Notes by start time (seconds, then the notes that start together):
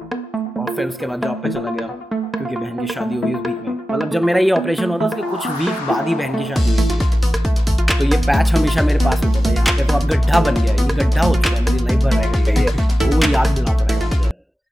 0.11 B3, cross-stick
0.34 A3
0.56 A3
0.67 F4, cross-stick
0.78 F4
1.00 B3
1.22 A3, cross-stick
1.45 E3 A3 E4
1.56 F4
1.67 F4
1.78 cross-stick
1.89 B3
2.11 A3
2.34 A3, cross-stick
2.45 F4
2.56 F4
2.78 B3
2.90 cross-stick
3.00 A3
3.22 E3 A3 E4
3.34 F4
3.45 F4, cross-stick
3.67 B3
3.89 A3
4.01 cross-stick
4.12 A3
4.23 F4
4.34 F4
4.56 B3, cross-stick
4.78 A3, noise sweep
5.00 E3 A3 E4
5.12 F4, cross-stick
5.23 F4
5.45 B3
5.67 A3, cross-stick
5.89 E3 A3 E4 F4
6.01 A3
6.12 A3
6.34 A3
6.56 A3, kick, closed hi-hat, crash
6.67 closed hi-hat
6.78 A1 E3 A3 E4, closed hi-hat, open hi-hat
6.90 A1 F4, snare, closed hi-hat
7.00 F4, kick, snare, closed hi-hat
7.12 snare, closed hi-hat
7.23 A1 B3, closed hi-hat, open hi-hat
7.34 A1, cross-stick, snare, closed hi-hat
7.45 A3, kick, closed hi-hat
7.56 snare, closed hi-hat
7.67 A1 A3, kick, closed hi-hat, open hi-hat
7.78 A1 F4, closed hi-hat
7.89 F4, kick, snare, clap, closed hi-hat
8.01 closed hi-hat
8.11 A1 B3, cross-stick, closed hi-hat, open hi-hat
8.23 A1, closed hi-hat
8.34 A3, kick, closed hi-hat
8.45 closed hi-hat
8.56 A1 E3 A3 E4, closed hi-hat, open hi-hat
8.67 A1 F4, snare, closed hi-hat
8.77 F4, kick, snare, closed hi-hat
8.89 snare, closed hi-hat
9.00 A1 B3, closed hi-hat, open hi-hat
9.12 A1, cross-stick, snare, closed hi-hat
9.22 A3, kick, closed hi-hat, open hi-hat
9.34 snare, closed hi-hat
9.45 A1 A3, kick, closed hi-hat, open hi-hat
9.56 A1 F4, closed hi-hat, open hi-hat
9.67 F4, kick, snare, clap, closed hi-hat
9.78 closed hi-hat
9.88 A1 B3, cross-stick, snare, closed hi-hat, open hi-hat
10.01 A1, closed hi-hat
10.11 A3, kick, closed hi-hat
10.23 closed hi-hat
10.34 A1 E3 A3 E4, closed hi-hat, open hi-hat
10.45 A1 F4, snare, closed hi-hat
10.56 F4, kick, snare, closed hi-hat
10.67 snare, closed hi-hat
10.78 A1 B3, closed hi-hat, open hi-hat
10.89 A1, cross-stick, snare, closed hi-hat
11.00 A3, kick, closed hi-hat
11.12 snare, closed hi-hat
11.22 A1 A3, kick, closed hi-hat, open hi-hat
11.34 A1 F4, closed hi-hat
11.45 F4, kick, snare, clap, closed hi-hat
11.56 closed hi-hat
11.67 A1 B3, cross-stick, closed hi-hat, open hi-hat
11.78 A1, closed hi-hat
11.89 A3, kick, closed hi-hat
12.01 closed hi-hat
12.11 A1 E3 A3 E4, closed hi-hat, open hi-hat
12.23 A1 F4, snare, closed hi-hat
12.34 F4, kick, snare, closed hi-hat
12.45 snare, closed hi-hat
12.56 A1 B3, snare, closed hi-hat, open hi-hat
12.67 A1, cross-stick, snare, closed hi-hat
12.78 A3, kick, snare, closed hi-hat
12.89 snare, closed hi-hat
13.00 A1 E3 A3 E4 A4, kick, closed hi-hat, open hi-hat
13.11 A1 B3, closed hi-hat, open hi-hat
13.22 A3, kick, snare, clap, closed hi-hat
13.34 cross-stick, closed hi-hat
13.44 A1 A3, cross-stick, snare, closed hi-hat, open hi-hat
13.56 A1, closed hi-hat
13.66 A3, kick, closed hi-hat
13.79 closed hi-hat
13.89 A1 E3 A3 E4, closed hi-hat, open hi-hat, ride
14.01 A1 F4, snare, closed hi-hat
14.11 F4, kick, snare, closed hi-hat
14.23 snare, closed hi-hat